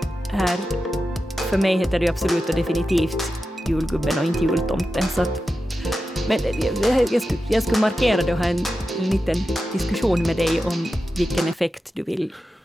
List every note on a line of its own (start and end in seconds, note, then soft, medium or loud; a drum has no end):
0.00 0.36 G1 loud
0.00 1.58 A#3 medium
0.00 1.62 A#3 medium
0.00 1.58 C4 medium
0.00 1.58 F4 medium
0.00 1.62 F4 medium
0.00 10.71 C5 medium
0.00 1.57 A5 medium
0.00 4.28 A5 medium
0.00 kick loud
0.00 closed hi-hat medium
0.25 closed hi-hat loud
0.40 0.47 A#1 medium
0.40 0.69 F4 medium
0.40 0.69 A4 medium
0.40 0.69 A#4 medium
0.40 0.69 C5 medium
0.40 closed hi-hat medium
0.48 clap loud
0.62 closed hi-hat soft
0.71 0.83 G1 medium
0.71 0.82 F4 medium
0.71 0.82 A4 medium
0.71 0.82 A#4 medium
0.71 0.82 C5 medium
0.71 closed hi-hat medium
0.85 0.92 F4 medium
0.85 0.92 A4 medium
0.85 0.92 A#4 medium
0.85 0.92 C5 loud
0.85 cross-stick medium
0.93 1.59 G1 medium
0.93 1.03 F4 medium
0.93 1.03 A4 medium
0.93 1.03 A#4 medium
0.93 1.03 C5 loud
0.93 closed hi-hat medium
1.16 kick loud
1.16 closed hi-hat loud
1.30 closed hi-hat medium
1.39 1.48 F4 medium
1.39 1.48 A4 medium
1.39 1.48 A#4 medium
1.39 1.48 C5 loud
1.39 clap loud
1.39 claves medium
1.53 kick medium
1.53 closed hi-hat medium
1.61 3.42 A3 medium
1.61 10.67 C4 medium
1.61 2.18 E4 medium
1.61 5.44 E4 medium
1.61 2.18 G4 medium
1.61 3.42 G4 medium
1.61 3.44 G4 medium
1.61 2.18 A4 medium
1.61 2.18 C5 medium
1.61 closed hi-hat medium
1.84 2.18 A1 loud
1.84 kick loud
1.84 closed hi-hat medium
2.07 closed hi-hat loud
2.21 2.28 C2 medium
2.21 2.50 E4 medium
2.21 2.50 G4 medium
2.21 2.50 A4 medium
2.21 2.50 C5 loud
2.21 closed hi-hat medium
2.29 clap loud
2.44 closed hi-hat soft
2.52 2.65 A1 medium
2.52 2.65 E4 medium
2.52 2.65 G4 medium
2.52 2.65 A4 medium
2.52 2.65 C5 medium
2.52 closed hi-hat medium
2.67 2.72 E4 medium
2.67 2.72 G4 medium
2.67 2.72 A4 medium
2.67 2.72 C5 medium
2.67 cross-stick medium
2.75 3.41 A1 medium
2.75 closed hi-hat medium
2.90 claves medium
2.98 3.07 E4 medium
2.98 3.07 G4 medium
2.98 3.07 A4 medium
2.98 3.07 C5 medium
2.98 kick loud
2.98 closed hi-hat loud
3.12 3.18 E4 medium
3.12 3.18 G4 medium
3.12 3.18 A4 medium
3.12 3.18 C5 loud
3.12 closed hi-hat medium
3.20 clap loud
3.35 closed hi-hat soft
3.43 5.46 A3 medium
3.43 5.48 E4 medium
3.43 5.46 F#4 medium
3.43 closed hi-hat medium
3.58 claves medium
3.66 4.00 D1 loud
3.66 kick loud
3.66 closed hi-hat medium
3.80 closed hi-hat soft
3.89 closed hi-hat loud
4.03 4.10 F#1 medium
4.03 4.32 E4 medium
4.03 4.32 F#4 medium
4.03 4.32 A4 medium
4.03 4.32 C5 medium
4.03 closed hi-hat medium
4.11 clap loud
4.23 5.48 F#5 medium
4.23 closed hi-hat soft
4.34 4.46 D1 medium
4.34 4.45 E4 medium
4.34 4.45 F#4 medium
4.34 4.45 A4 medium
4.34 4.45 C5 medium
4.34 closed hi-hat medium
4.34 claves medium
4.49 4.56 E4 medium
4.49 4.56 F#4 medium
4.49 4.56 A4 medium
4.49 4.56 C5 loud
4.49 cross-stick medium
4.57 5.16 D1 medium
4.57 4.66 E4 medium
4.57 4.66 F#4 medium
4.57 4.66 A4 medium
4.57 4.66 C5 loud
4.57 closed hi-hat medium
4.80 kick loud
4.80 closed hi-hat loud
4.80 claves medium
4.94 5.03 E4 medium
4.94 5.03 F#4 medium
4.94 5.03 A4 medium
4.94 5.03 D5 medium
4.94 closed hi-hat medium
5.02 clap loud
5.02 claves medium
5.17 5.24 F#1 medium
5.17 5.23 E4 medium
5.17 5.23 F#4 medium
5.17 5.23 A4 medium
5.17 5.23 C5 loud
5.17 kick medium
5.17 cross-stick medium
5.17 closed hi-hat medium
5.25 5.37 C2 medium
5.25 5.35 E4 medium
5.25 5.35 F#4 medium
5.25 5.35 A4 medium
5.25 5.35 C5 medium
5.25 closed hi-hat loud
5.48 5.81 G1 loud
5.48 8.85 A#3 medium
5.48 8.85 F4 medium
5.48 8.89 F4 medium
5.48 8.85 A5 medium
5.48 kick loud
5.48 closed hi-hat medium
5.48 shekere soft
5.70 8.89 A#3 medium
5.70 closed hi-hat loud
5.70 shekere medium
5.85 5.92 A#1 medium
5.85 6.14 F4 medium
5.85 6.14 A4 medium
5.85 6.14 A#4 medium
5.85 6.14 C5 medium
5.85 closed hi-hat medium
5.85 shekere medium
5.93 clap loud
5.93 shekere soft
6.08 closed hi-hat soft
6.16 6.28 G1 medium
6.16 6.28 F4 medium
6.16 6.28 A4 medium
6.16 6.28 A#4 medium
6.16 6.28 C5 medium
6.16 11.53 A5 medium
6.16 closed hi-hat loud
6.16 shekere loud
6.30 6.36 F4 medium
6.30 6.36 A4 medium
6.30 6.36 A#4 medium
6.30 6.36 C5 medium
6.30 cross-stick medium
6.30 shekere medium
6.39 7.05 G1 medium
6.39 closed hi-hat medium
6.39 shekere soft
6.53 claves medium
6.61 6.71 F4 medium
6.61 6.71 A4 medium
6.61 6.71 A#4 medium
6.61 6.71 C5 medium
6.61 kick loud
6.61 closed hi-hat loud
6.61 shekere loud
6.76 6.81 F4 medium
6.76 6.81 A4 medium
6.76 6.81 A#4 medium
6.76 6.81 C5 loud
6.76 closed hi-hat medium
6.76 shekere medium
6.84 clap loud
6.84 shekere soft
6.99 closed hi-hat medium
7.07 closed hi-hat medium
7.07 shekere medium
7.21 claves medium
7.21 shekere medium
7.30 7.63 G1 loud
7.30 kick loud
7.30 closed hi-hat medium
7.52 closed hi-hat loud
7.52 shekere medium
7.67 7.74 A#1 medium
7.67 7.96 F4 medium
7.67 7.96 A4 medium
7.67 7.96 A#4 medium
7.67 7.96 C5 medium
7.67 closed hi-hat medium
7.67 shekere medium
7.75 clap loud
7.75 shekere soft
7.90 closed hi-hat soft
7.98 8.10 G1 medium
7.98 8.09 F4 medium
7.98 8.09 A4 medium
7.98 8.09 A#4 medium
7.98 8.09 C5 medium
7.98 closed hi-hat medium
7.98 shekere medium
8.12 8.19 F4 loud
8.12 8.19 A4 medium
8.12 8.19 A#4 medium
8.12 8.19 C5 loud
8.12 cross-stick medium
8.12 shekere medium
8.21 8.87 G1 medium
8.21 8.30 F4 medium
8.21 8.30 A4 medium
8.21 8.30 A#4 medium
8.21 8.30 C5 loud
8.21 closed hi-hat medium
8.21 shekere soft
8.43 kick loud
8.43 closed hi-hat loud
8.43 shekere medium
8.58 closed hi-hat medium
8.58 shekere medium
8.66 8.76 F4 medium
8.66 8.75 A4 medium
8.66 8.76 A#4 medium
8.66 8.76 C5 loud
8.66 clap loud
8.66 claves medium
8.66 shekere soft
8.81 kick medium
8.81 closed hi-hat medium
8.88 11.53 A3 medium
8.88 9.45 E4 medium
8.88 11.53 E4 medium
8.88 10.71 G4 medium
8.88 9.45 G4 medium
8.88 10.69 G4 medium
8.88 9.45 A4 medium
8.88 9.45 C5 medium
8.88 closed hi-hat medium
8.88 shekere loud
9.04 shekere soft
9.11 9.45 A1 loud
9.11 kick loud
9.11 closed hi-hat medium
9.11 shekere soft
9.34 closed hi-hat loud
9.34 shekere loud
9.49 9.56 C2 medium
9.49 9.78 E4 medium
9.49 9.78 G4 medium
9.49 9.78 A4 medium
9.49 9.78 C5 loud
9.49 closed hi-hat medium
9.49 shekere medium
9.57 clap loud
9.57 shekere soft
9.71 closed hi-hat soft
9.80 9.92 A1 medium
9.80 9.92 E4 medium
9.80 9.92 G4 medium
9.80 9.92 A4 medium
9.80 9.92 C5 medium
9.80 closed hi-hat medium
9.80 shekere loud
9.94 10.00 E4 medium
9.94 10.00 G4 medium
9.94 10.00 A4 medium
9.94 10.00 C5 loud
9.94 cross-stick medium
9.94 shekere medium
10.02 10.68 A1 medium
10.02 closed hi-hat medium
10.02 shekere soft
10.17 claves medium
10.25 10.35 E4 medium
10.25 10.35 G4 medium
10.25 10.35 A4 medium
10.25 10.35 C5 medium
10.25 kick loud
10.25 closed hi-hat loud
10.25 shekere loud
10.40 10.45 E4 medium
10.40 10.45 G4 medium
10.40 10.45 A4 medium
10.40 10.45 C5 loud
10.40 closed hi-hat medium
10.40 shekere medium
10.48 clap loud
10.48 shekere soft
10.62 closed hi-hat soft
10.70 11.53 C4 medium
10.70 11.53 E4 medium
10.70 11.53 F#4 medium
10.70 closed hi-hat medium
10.70 shekere loud
10.85 claves medium
10.85 shekere medium
10.93 11.27 D1 loud
10.93 kick loud
10.93 closed hi-hat medium
10.93 shekere soft
11.08 closed hi-hat soft
11.16 11.53 C5 medium
11.16 closed hi-hat loud
11.16 shekere medium
11.30 11.37 F#1 medium
11.30 11.53 E4 medium
11.30 11.53 F#4 medium
11.30 11.53 A4 medium
11.30 11.53 C5 medium
11.30 11.53 F#5 medium
11.30 closed hi-hat medium
11.30 shekere medium
11.39 clap loud
11.39 shekere soft